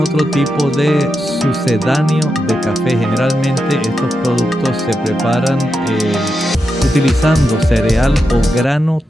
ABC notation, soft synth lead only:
X:1
M:4/4
L:1/8
Q:1/4=111
K:Eb
V:1 name="Soft synth lead"
G B2 d4 z | z F2 c2 B3 | A3 z4 z | B3 d d c2 B |]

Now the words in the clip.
otro tipo de sucedáneo de café. Generalmente estos productos se preparan eh, utilizando cereal o grano